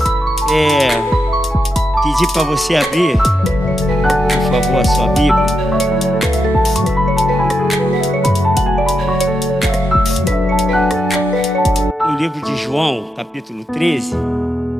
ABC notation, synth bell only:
X:1
M:4/4
L:1/8
Q:1/4=141
K:F#m
V:1 name="Synth bell"
b c' b a2 b c' z | b d'2 c' z c'3 | B c B A2 B c z | f d2 c2 B A z |
B c B A2 B c z | f d2 c z c3 | B c B A2 B c z |]